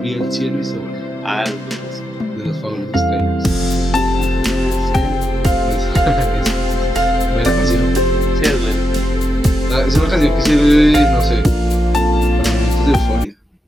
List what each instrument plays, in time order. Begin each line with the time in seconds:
Already playing: felt piano C3 G3 C4 E4 C5, string section C3 E3 G3 C5, grand piano E5
0.19 felt piano G3 C4 E4 C5
1.46 snare
1.71 snare
2.20 high tom
2.45 mid tom
2.94 felt piano E3 G3 C4 A4, grand piano F5, floor tom
3.20 floor tom
3.44 sub bass F1, felt piano C3 C4 F4 A4, french horn section C3 C4, steel-string acoustic guitar F3, string section A3 C4 A4 C5, kick, crash, ride, shaker
3.70 shaker
3.94 steel-string acoustic guitar C4, felt piano C4 F4 G4, grand piano A5, ride, shaker
4.22 shaker
4.44 sub bass F1, steel-string acoustic guitar F4, snare, ride, shaker
4.71 shaker
4.94 steel-string acoustic guitar C4, grand piano G5, kick, ride, shaker
5.21 shaker
5.45 steel-string acoustic guitar F4, grand piano F5, kick, ride, shaker
5.71 shaker
5.95 sub bass F1, steel-string acoustic guitar A4, grand piano F5, kick, ride, shaker
6.21 shaker
6.45 sub bass E1, steel-string acoustic guitar F4, snare, ride, shaker
6.70 shaker
6.95 sub bass E1, steel-string acoustic guitar A4, grand piano F5, ride, shaker
7.20 shaker
7.45 sub bass F1, felt piano C3 C4 F4 A4, steel-string acoustic guitar F3, grand piano D5, ride, shaker
7.70 shaker
7.95 felt piano C4 F4 G4, steel-string acoustic guitar C4, grand piano C5, ride, shaker
8.21 shaker
8.44 sub bass F1, steel-string acoustic guitar F4, snare, ride, shaker
8.71 shaker
8.94 steel-string acoustic guitar C4, ride, shaker
9.21 shaker
9.44 sub bass F1, kick, ride, shaker
9.70 shaker
9.95 french horn section E3 E4, steel-string acoustic guitar A4, kick, ride, shaker
10.21 shaker
10.45 sub bass E1, snare, ride, shaker
10.70 shaker
10.94 sub bass A1, steel-string acoustic guitar A4, grand piano F5, ride, shaker
11.20 shaker
11.44 sub bass A#1, felt piano A#2 F3 D4 F4 A#4, french horn section F3 F4, string section A#3 D4 F4, kick, ride, shaker
11.70 shaker
11.94 steel-string acoustic guitar A#3, felt piano C4 F4 A4, grand piano A5, ride, shaker
12.01 felt piano D4
12.22 shaker
12.43 sub bass A#1, steel-string acoustic guitar D4, snare, ride, shaker
12.71 shaker
12.94 steel-string acoustic guitar A#3, grand piano G5, kick, ride, shaker
13.21 shaker